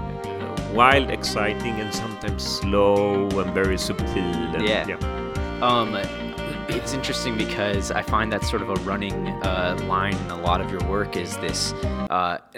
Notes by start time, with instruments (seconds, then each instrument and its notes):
Already playing: slap bass G1, grand piano G3 A#3 D4 F4, tenor saxophone A#3, analog synth pad G4 F5 A#5
0.24 slap bass G2, muted clean electric guitar stroke, closed hi-hat
0.41 clean electric guitar A#3, tenor saxophone D4
0.57 slap bass G1, snare, closed hi-hat
0.75 clean electric guitar A#3
0.91 slap bass C2, grand piano G3 C4 D#4 G4, tenor saxophone D#4, analog synth pad D#5 C6, muted clean electric guitar stroke, kick, closed hi-hat
1.09 clean electric guitar G3
1.26 clean electric guitar C4, tenor saxophone G4, closed hi-hat
1.44 muted clean electric guitar stroke
1.60 clean electric guitar A#3, closed hi-hat
1.94 clean electric guitar G3, snare, closed hi-hat
2.11 closed hi-hat
2.28 slap bass C2, muted clean electric guitar stroke, kick, closed hi-hat
2.46 clean electric guitar A#3
2.62 slap bass C2, clean electric guitar C4, kick, closed hi-hat
2.96 slap bass C3, muted clean electric guitar stroke, closed hi-hat
3.14 clean electric guitar A#3
3.31 slap bass C2, tenor saxophone D#4, snare, closed hi-hat
3.48 clean electric guitar A#3
3.64 slap bass A1, muted clean electric guitar stroke, kick, closed hi-hat
3.82 clean electric guitar G3
3.92 tenor saxophone A4
3.98 slap bass A#1, grand piano G3 A#3 D4 F4, clean electric guitar G3, analog synth pad G4 F5 A#5, tenor saxophone G4, kick, closed hi-hat
4.16 muted clean electric guitar stroke
4.33 clean electric guitar A#3, closed hi-hat
4.67 clean electric guitar G3, snare, closed hi-hat
4.84 closed hi-hat
5.01 slap bass A#1, tenor saxophone C4, muted clean electric guitar stroke, kick, closed hi-hat
5.18 clean electric guitar A#3
5.35 slap bass A#1, clean electric guitar C4, tenor saxophone D4, kick, closed hi-hat
5.69 slap bass A#2, muted clean electric guitar stroke, closed hi-hat
5.87 clean electric guitar A#3
6.03 slap bass A#1, snare, closed hi-hat
6.20 clean electric guitar A#3
6.37 slap bass A1, tenor saxophone D4, muted clean electric guitar stroke, closed hi-hat
6.54 clean electric guitar G3
6.71 slap bass A#1, grand piano F3 A#3 D4 F4, clean electric guitar A#3, tenor saxophone D4, analog synth pad F4 D5, closed hi-hat
6.89 muted clean electric guitar stroke
7.06 clean electric guitar C4, closed hi-hat
7.23 closed hi-hat
7.40 clean electric guitar A#3, snare, closed hi-hat
7.73 slap bass A#1, muted clean electric guitar stroke, kick, closed hi-hat
7.91 clean electric guitar A#3
8.08 slap bass A#1, clean electric guitar C4, kick, closed hi-hat
8.42 slap bass A#2, muted clean electric guitar stroke, kick, closed hi-hat
8.59 clean electric guitar A#3
8.76 slap bass A#1, snare, closed hi-hat
8.92 clean electric guitar A#3
9.10 slap bass F#1, grand piano F3 A#3 D4 G4, muted clean electric guitar stroke, closed hi-hat
9.26 clean electric guitar G3
9.43 slap bass G1, grand piano G3 A#3 D4 F4, clean electric guitar G3, tenor saxophone D4, analog synth pad G4 F5, kick, closed hi-hat
9.61 muted clean electric guitar stroke
9.78 clean electric guitar A#3, tenor saxophone D4, closed hi-hat
10.12 clean electric guitar G3, tenor saxophone C4, snare, closed hi-hat
10.29 closed hi-hat
10.46 slap bass G1, muted clean electric guitar stroke, kick, closed hi-hat
10.63 clean electric guitar A#3
10.80 slap bass G1, tenor saxophone A#3, clean electric guitar C4, kick, closed hi-hat
11.15 slap bass G2, muted clean electric guitar stroke, closed hi-hat
11.32 clean electric guitar A#3, tenor saxophone D4
11.49 slap bass G1, snare, closed hi-hat
11.66 clean electric guitar A#3
11.82 slap bass C2, grand piano G3 C4 D#4 G4, tenor saxophone D#4, analog synth pad D#5 C6, muted clean electric guitar stroke, kick, closed hi-hat
12.00 clean electric guitar G3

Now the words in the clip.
uh, wild exciting and sometimes slow and very subtle and yeah, yeah. Um, it's interesting because I find that sort of a running uh, line in a lot of your work is this, uh,